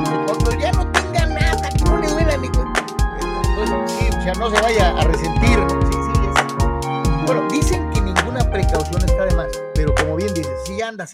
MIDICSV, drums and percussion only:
0, 0, Header, 1, 2, 480
1, 0, Start_track
1, 0, Key_signature, -4, "minor"
1, 0, Tempo, 451128
1, 59, Time_signature, 4, 2, 24, 8
1, 11508, End_track
2, 0, Start_track
2, 0, Title_t, "Drums"
2, 59, Note_on_c, 9, 42, 79
2, 166, Note_off_c, 9, 42, 0
2, 297, Note_on_c, 9, 46, 83
2, 299, Note_on_c, 9, 42, 46
2, 362, Note_off_c, 9, 42, 0
2, 362, Note_on_c, 9, 42, 55
2, 403, Note_off_c, 9, 46, 0
2, 426, Note_off_c, 9, 42, 0
2, 426, Note_on_c, 9, 42, 68
2, 427, Note_on_c, 9, 36, 95
2, 483, Note_off_c, 9, 42, 0
2, 483, Note_on_c, 9, 42, 80
2, 533, Note_off_c, 9, 36, 0
2, 541, Note_off_c, 9, 42, 0
2, 541, Note_on_c, 9, 42, 77
2, 648, Note_off_c, 9, 42, 0
2, 780, Note_on_c, 9, 36, 100
2, 780, Note_on_c, 9, 42, 75
2, 886, Note_off_c, 9, 36, 0
2, 887, Note_off_c, 9, 42, 0
2, 1019, Note_on_c, 9, 39, 110
2, 1021, Note_on_c, 9, 42, 66
2, 1125, Note_off_c, 9, 39, 0
2, 1128, Note_off_c, 9, 42, 0
2, 1260, Note_on_c, 9, 36, 95
2, 1261, Note_on_c, 9, 42, 80
2, 1366, Note_off_c, 9, 36, 0
2, 1367, Note_off_c, 9, 42, 0
2, 1499, Note_on_c, 9, 36, 101
2, 1499, Note_on_c, 9, 42, 43
2, 1562, Note_off_c, 9, 42, 0
2, 1562, Note_on_c, 9, 42, 55
2, 1606, Note_off_c, 9, 36, 0
2, 1626, Note_off_c, 9, 42, 0
2, 1626, Note_on_c, 9, 37, 88
2, 1626, Note_on_c, 9, 42, 64
2, 1682, Note_off_c, 9, 42, 0
2, 1682, Note_on_c, 9, 42, 72
2, 1733, Note_off_c, 9, 37, 0
2, 1739, Note_off_c, 9, 42, 0
2, 1739, Note_on_c, 9, 42, 50
2, 1819, Note_off_c, 9, 42, 0
2, 1819, Note_on_c, 9, 42, 66
2, 1866, Note_on_c, 9, 36, 99
2, 1899, Note_off_c, 9, 42, 0
2, 1899, Note_on_c, 9, 42, 80
2, 1972, Note_off_c, 9, 36, 0
2, 1979, Note_off_c, 9, 42, 0
2, 1979, Note_on_c, 9, 36, 114
2, 1979, Note_on_c, 9, 42, 81
2, 2085, Note_off_c, 9, 36, 0
2, 2085, Note_off_c, 9, 42, 0
2, 2217, Note_on_c, 9, 42, 75
2, 2323, Note_off_c, 9, 42, 0
2, 2347, Note_on_c, 9, 36, 94
2, 2453, Note_off_c, 9, 36, 0
2, 2461, Note_on_c, 9, 42, 78
2, 2568, Note_off_c, 9, 42, 0
2, 2699, Note_on_c, 9, 36, 97
2, 2700, Note_on_c, 9, 42, 66
2, 2806, Note_off_c, 9, 36, 0
2, 2807, Note_off_c, 9, 42, 0
2, 2939, Note_on_c, 9, 39, 114
2, 2939, Note_on_c, 9, 42, 57
2, 3045, Note_off_c, 9, 39, 0
2, 3045, Note_off_c, 9, 42, 0
2, 3066, Note_on_c, 9, 42, 56
2, 3173, Note_off_c, 9, 42, 0
2, 3180, Note_on_c, 9, 36, 95
2, 3181, Note_on_c, 9, 42, 81
2, 3286, Note_off_c, 9, 36, 0
2, 3287, Note_off_c, 9, 42, 0
2, 3421, Note_on_c, 9, 42, 70
2, 3527, Note_off_c, 9, 42, 0
2, 3658, Note_on_c, 9, 36, 87
2, 3659, Note_on_c, 9, 42, 83
2, 3765, Note_off_c, 9, 36, 0
2, 3765, Note_off_c, 9, 42, 0
2, 3899, Note_on_c, 9, 42, 79
2, 4005, Note_off_c, 9, 42, 0
2, 4137, Note_on_c, 9, 46, 81
2, 4243, Note_off_c, 9, 46, 0
2, 4267, Note_on_c, 9, 36, 90
2, 4373, Note_off_c, 9, 36, 0
2, 4381, Note_on_c, 9, 42, 77
2, 4488, Note_off_c, 9, 42, 0
2, 4621, Note_on_c, 9, 42, 74
2, 4727, Note_off_c, 9, 42, 0
2, 4859, Note_on_c, 9, 39, 114
2, 4859, Note_on_c, 9, 42, 57
2, 4922, Note_off_c, 9, 42, 0
2, 4922, Note_on_c, 9, 42, 58
2, 4965, Note_off_c, 9, 39, 0
2, 4986, Note_off_c, 9, 42, 0
2, 4986, Note_on_c, 9, 42, 56
2, 5042, Note_off_c, 9, 42, 0
2, 5042, Note_on_c, 9, 42, 57
2, 5100, Note_on_c, 9, 36, 93
2, 5101, Note_off_c, 9, 42, 0
2, 5101, Note_on_c, 9, 42, 80
2, 5206, Note_off_c, 9, 36, 0
2, 5207, Note_off_c, 9, 42, 0
2, 5339, Note_on_c, 9, 36, 105
2, 5339, Note_on_c, 9, 42, 70
2, 5445, Note_off_c, 9, 42, 0
2, 5446, Note_off_c, 9, 36, 0
2, 5466, Note_on_c, 9, 37, 92
2, 5466, Note_on_c, 9, 42, 41
2, 5573, Note_off_c, 9, 37, 0
2, 5573, Note_off_c, 9, 42, 0
2, 5579, Note_on_c, 9, 42, 75
2, 5685, Note_off_c, 9, 42, 0
2, 5706, Note_on_c, 9, 36, 100
2, 5812, Note_off_c, 9, 36, 0
2, 5819, Note_on_c, 9, 36, 115
2, 5819, Note_on_c, 9, 42, 80
2, 5925, Note_off_c, 9, 36, 0
2, 5926, Note_off_c, 9, 42, 0
2, 6057, Note_on_c, 9, 42, 76
2, 6163, Note_off_c, 9, 42, 0
2, 6187, Note_on_c, 9, 36, 93
2, 6293, Note_off_c, 9, 36, 0
2, 6302, Note_on_c, 9, 42, 81
2, 6408, Note_off_c, 9, 42, 0
2, 6540, Note_on_c, 9, 36, 95
2, 6541, Note_on_c, 9, 42, 71
2, 6646, Note_off_c, 9, 36, 0
2, 6647, Note_off_c, 9, 42, 0
2, 6779, Note_on_c, 9, 39, 113
2, 6779, Note_on_c, 9, 42, 56
2, 6885, Note_off_c, 9, 39, 0
2, 6885, Note_off_c, 9, 42, 0
2, 6906, Note_on_c, 9, 42, 57
2, 7013, Note_off_c, 9, 42, 0
2, 7020, Note_on_c, 9, 36, 95
2, 7020, Note_on_c, 9, 42, 78
2, 7126, Note_off_c, 9, 36, 0
2, 7127, Note_off_c, 9, 42, 0
2, 7261, Note_on_c, 9, 42, 71
2, 7367, Note_off_c, 9, 42, 0
2, 7499, Note_on_c, 9, 36, 92
2, 7499, Note_on_c, 9, 42, 87
2, 7605, Note_off_c, 9, 36, 0
2, 7605, Note_off_c, 9, 42, 0
2, 7739, Note_on_c, 9, 42, 77
2, 7845, Note_off_c, 9, 42, 0
2, 7976, Note_on_c, 9, 46, 83
2, 7979, Note_on_c, 9, 42, 46
2, 8042, Note_off_c, 9, 42, 0
2, 8042, Note_on_c, 9, 42, 59
2, 8083, Note_off_c, 9, 46, 0
2, 8105, Note_off_c, 9, 42, 0
2, 8105, Note_on_c, 9, 42, 70
2, 8107, Note_on_c, 9, 36, 93
2, 8162, Note_off_c, 9, 42, 0
2, 8162, Note_on_c, 9, 42, 76
2, 8213, Note_off_c, 9, 36, 0
2, 8221, Note_off_c, 9, 42, 0
2, 8221, Note_on_c, 9, 42, 78
2, 8327, Note_off_c, 9, 42, 0
2, 8460, Note_on_c, 9, 36, 95
2, 8460, Note_on_c, 9, 42, 72
2, 8566, Note_off_c, 9, 36, 0
2, 8566, Note_off_c, 9, 42, 0
2, 8699, Note_on_c, 9, 39, 112
2, 8701, Note_on_c, 9, 42, 68
2, 8805, Note_off_c, 9, 39, 0
2, 8807, Note_off_c, 9, 42, 0
2, 8939, Note_on_c, 9, 36, 93
2, 8940, Note_on_c, 9, 42, 82
2, 9046, Note_off_c, 9, 36, 0
2, 9047, Note_off_c, 9, 42, 0
2, 9179, Note_on_c, 9, 36, 103
2, 9179, Note_on_c, 9, 42, 43
2, 9242, Note_off_c, 9, 42, 0
2, 9242, Note_on_c, 9, 42, 54
2, 9286, Note_off_c, 9, 36, 0
2, 9306, Note_off_c, 9, 42, 0
2, 9306, Note_on_c, 9, 37, 91
2, 9306, Note_on_c, 9, 42, 61
2, 9362, Note_off_c, 9, 42, 0
2, 9362, Note_on_c, 9, 42, 75
2, 9413, Note_off_c, 9, 37, 0
2, 9419, Note_off_c, 9, 42, 0
2, 9419, Note_on_c, 9, 42, 49
2, 9499, Note_off_c, 9, 42, 0
2, 9499, Note_on_c, 9, 42, 66
2, 9546, Note_on_c, 9, 36, 97
2, 9579, Note_off_c, 9, 42, 0
2, 9579, Note_on_c, 9, 42, 78
2, 9652, Note_off_c, 9, 36, 0
2, 9659, Note_off_c, 9, 42, 0
2, 9659, Note_on_c, 9, 36, 114
2, 9659, Note_on_c, 9, 42, 76
2, 9765, Note_off_c, 9, 36, 0
2, 9766, Note_off_c, 9, 42, 0
2, 9897, Note_on_c, 9, 42, 70
2, 9899, Note_on_c, 9, 36, 102
2, 10003, Note_off_c, 9, 42, 0
2, 10005, Note_off_c, 9, 36, 0
2, 10142, Note_on_c, 9, 42, 77
2, 10248, Note_off_c, 9, 42, 0
2, 10380, Note_on_c, 9, 36, 93
2, 10380, Note_on_c, 9, 42, 67
2, 10486, Note_off_c, 9, 36, 0
2, 10487, Note_off_c, 9, 42, 0
2, 10507, Note_on_c, 9, 36, 91
2, 10613, Note_off_c, 9, 36, 0
2, 10619, Note_on_c, 9, 39, 110
2, 10621, Note_on_c, 9, 42, 66
2, 10725, Note_off_c, 9, 39, 0
2, 10728, Note_off_c, 9, 42, 0
2, 10859, Note_on_c, 9, 42, 47
2, 10939, Note_off_c, 9, 42, 0
2, 10939, Note_on_c, 9, 42, 64
2, 11019, Note_off_c, 9, 42, 0
2, 11019, Note_on_c, 9, 42, 82
2, 11101, Note_off_c, 9, 42, 0
2, 11101, Note_on_c, 9, 42, 68
2, 11207, Note_off_c, 9, 42, 0
2, 11339, Note_on_c, 9, 42, 82
2, 11445, Note_off_c, 9, 42, 0
2, 11508, End_track
0, 0, End_of_file